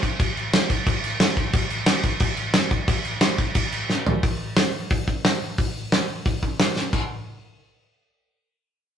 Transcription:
0.03 kick, crash
0.20 kick, crash
0.37 crash
0.54 snare, crash
0.70 kick, crash
0.87 kick, crash
1.04 crash
1.20 snare, crash
1.37 kick, crash
1.53 kick, crash
1.70 crash
1.86 snare, crash
2.03 kick, crash
2.20 kick, crash
2.37 crash
2.54 snare, crash
2.71 kick, crash
2.88 kick, crash
3.05 crash
3.21 snare, crash
3.38 kick, crash
3.55 kick, crash
3.72 crash
3.90 snare
4.06 floor tom
4.23 kick, open hi-hat
4.57 snare, open hi-hat
4.90 kick, open hi-hat
5.08 kick
5.25 snare, open hi-hat
5.58 kick, open hi-hat
5.92 snare, open hi-hat
6.25 kick, open hi-hat
6.43 kick
6.60 snare, open hi-hat
6.76 snare
6.93 kick, crash

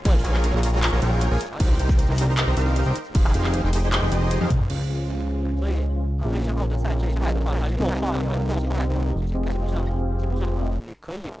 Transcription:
0.05 A#1 F4 G#4 A#4 C#5 G#5, kick, closed hi-hat, crash
0.25 A#1 F4 G#4 A#4 C#5 G#5, closed hi-hat
0.34 clap
0.44 closed hi-hat
0.54 A#1 F4 G#4 A#4 C#5 A#5
0.63 open hi-hat
0.83 clap, closed hi-hat
0.92 A#1 F4 G#4 A#4 C#5 A#5
1.02 A#1 F4 G#4 A#4 C#5 G5, closed hi-hat
1.21 closed hi-hat
1.31 A#1 F4 G#4 A#4 C#5 G#5
1.41 closed hi-hat
1.60 C2 D#4 G4 A#4 C5 G5, kick, closed hi-hat, crash
1.79 C2 D#4 G4 A#4 C5 G5, closed hi-hat
1.89 kick
1.99 closed hi-hat
2.09 C2 D#4 G4 A#4 C5 A#5
2.18 open hi-hat
2.37 clap, closed hi-hat
2.47 C2 D#4 G4 A#4 C5 A#5
2.57 C2 D#4 G4 A#4 C5 F5, closed hi-hat
2.76 closed hi-hat
2.86 C2 D#4 G4 A#4 C5 G5
2.96 closed hi-hat
3.15 F1 D#4 G4 G#4 C5 F5, kick, closed hi-hat, crash
3.34 F1 D#4 G4 G#4 C5 F5, closed hi-hat
3.44 clap
3.54 closed hi-hat
3.63 F1 D#4 G4 G#4 C5 G5
3.73 open hi-hat
3.92 clap, closed hi-hat
4.02 F1 D#4 G4 G#4 C5 G5
4.12 F1 D#4 G4 G#4 C5 D#5, closed hi-hat
4.31 closed hi-hat
4.41 F2 D#4 G4 G#4 C5 F5, high tom
4.50 kick, closed hi-hat, mid tom
4.60 mid tom
4.70 C#2 C#4 F4 G#4 C5 F5, crash
4.89 C#4 F4 G#4 C5 F5
5.18 C#4 F4 G#4 C5 G#5
5.57 C#4 F4 G#4 C5 G#5
5.67 C#4 F4 G#4 C5 D#5
5.96 C#4 F4 G#4 C5 F5
6.25 A#1 C#4 F4 G#4 A#4 F5
6.44 C#4 F4 G#4 A#4 F5
6.73 C#4 F4 G#4 A#4 G5
7.12 C#4 F4 G#4 A#4 G5
7.21 C#4 F4 G#4 A#4 D#5
7.50 C#4 F4 G#4 A#4 F5
7.79 C2 C4 D#4 G4 A#4 D#5
7.99 C4 D#4 G4 A#4 D#5
8.28 C4 D#4 G4 A#4 F5
8.67 C4 D#4 G4 A#4 F5
8.76 C4 D#4 G4 A#4 C5
9.05 C4 D#4 G4 A#4 D#5
9.15 F1
9.34 C4 F4 G4 G#4 D#5
9.54 C4 F4 G4 G#4 D#5
9.83 C4 F4 G4 G#4 F5
10.21 C4 F4 G4 G#4 F5
10.31 C4 F4 G4 G#4 C5
10.60 C4 F4 G4 G#4 D#5

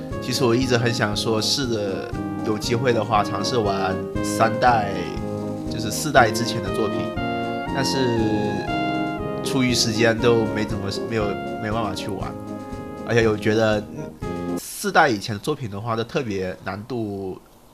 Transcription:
Already playing: C4
0.11 G#2 F3 C#4 F4 C#5, concert bass drum, snare
0.36 A#3 C#4 D#4, snare
0.49 snare
0.61 G#2 C#4 G#4, concert bass drum, snare
0.86 A#3 C#4, snare
1.00 snare
1.12 G#2, concert bass drum
1.37 A#3 C#4, snare
1.62 G#2 F4, concert bass drum, snare
1.75 snare
1.87 A#3 C#4 F4, snare
2.12 G2 D#3 C#4 D#4 G4, concert bass drum, snare, crash
2.38 A#3 C#4 D#4, snare
2.50 snare
2.63 G2 C#4 A#4, concert bass drum, snare
2.88 A#3 C#4 D#4, snare
3.02 snare
3.13 G2 D#4 C#5, concert bass drum
3.38 A#3 C#4 D#4 F4, snare
3.64 G2 G4 D#5, concert bass drum, snare
3.77 snare
3.88 A#3 C#4 D#4 C#5, snare
4.14 G#2 D#3 C4 D#4 C5, concert bass drum, snare
4.39 C4 D#4, snare
4.53 snare
4.65 D#2 G#4, concert bass drum, snare
4.90 C4 D#4, snare
5.03 snare
5.15 G#2 D#4, concert bass drum, snare
5.41 C4 D#4
5.65 D#2, concert bass drum, snare
5.91 C4 D#4
6.16 A2 F3 D#4 F4 C5, concert bass drum, snare, crash
6.41 C4 D#4 F4, snare
6.54 snare
6.66 A2 G4 D#5, concert bass drum, snare
6.91 C4 D#4 F4, snare
7.04 snare
7.16 A#2 C#4 F5, concert bass drum
7.42 C#4 F4, snare
7.66 F2 D#4 A#5, concert bass drum, snare
7.80 snare
7.92 C#4 F4, snare
8.17 C2 D#3 G#3 D#4 G#5, concert bass drum, snare
8.43 G#3 D#4 F4, snare
8.55 snare
8.67 C2 D#4 F5, concert bass drum, snare
8.93 G#3 D#4, snare
9.05 snare
9.18 C2 G#4 D#5, concert bass drum
9.43 G#3 D#4 G4, snare
9.68 C2 F4, concert bass drum, snare
9.81 snare
9.94 G#3 D#4 G#4, snare
10.18 C#2 F3 G#3 C#4 A#4, concert bass drum, snare, crash
10.44 G#3 C#4 F4, snare
10.57 snare
10.69 G#1 F4 C#5, concert bass drum, snare
10.94 G#3 C#4 F4 G4, snare
11.07 snare
11.19 C#2 A#3 F4 F5, concert bass drum
11.45 A#3 C#4 F4, snare
11.70 D#2 G3 C#4 D#4 A#4, concert bass drum, snare
11.83 snare
11.95 G3 C#4 D#4, snare
12.21 G#2 G#3 C4 G#4, concert bass drum, snare
12.46 G#3 C4 D#4, snare
12.59 snare
12.71 D#2, concert bass drum, snare
12.96 G#3 C4 D#4, snare
13.09 snare
13.21 G#2 C4, concert bass drum, snare
13.47 G#3 C4 D#4
13.72 D#2, concert bass drum, snare
13.97 G#3 C4 D#4 A#4
14.22 F2 F3 G#3 C4 G#4, concert bass drum, snare, crash
14.35 snare
14.47 G#3 C4 F4, snare

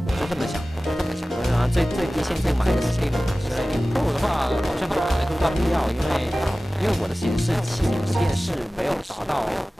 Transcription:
0.08 F2, kick, crash
0.39 D#3 G#3 D4 F4, snare
0.53 D#2, hi-hat pedal, ride
0.84 D#4 A#4 C5 D#5, ride
0.99 F2, ride
1.29 F4 A#4 C5 F5, snare
1.44 A#1, hi-hat pedal, ride
1.74 D#4 A#4 C5 D#5, kick, ride
1.90 C2 G3 C4 F4 G#4, ride
2.20 ride
2.36 B1, hi-hat pedal, ride
2.65 F3 A#3 D#4 G4 A#4 C5 D#5, ride
2.82 A#1, ride
3.11 F4 A#4 C5 F5, snare
3.26 G1, hi-hat pedal, ride
3.57 D#4 A#4 C5 D#5, ride
3.73 A#1 F3 A#3 D#4 G4, ride
4.03 kick
4.18 C2, hi-hat pedal, ride
4.49 G#3 D4 D#4 G4 A#4 C5 D#5
4.63 D#2, ride
4.96 F4 A#4 C5 F5
5.10 D2, hi-hat pedal, ride
5.40 D#4 A#4 C5 D#5, kick, ride
5.55 C2 F3 A#3 D#4 G4, ride
6.00 D#2, hi-hat pedal, ride
6.05 D#4 A#4 C5 D#5
6.31 G4 C5 D#5 G5, ride
6.46 G2, ride
6.90 F2, hi-hat pedal, ride
7.22 F3 A#3 D#4 F4, ride
7.36 A#2, ride
7.67 ride
7.81 G2 F3 A#3 D#4 G4, hi-hat pedal
7.86 G4 C5 D#5 G5
8.13 A#4 F5 G5 A#5, ride
8.27 F2, ride

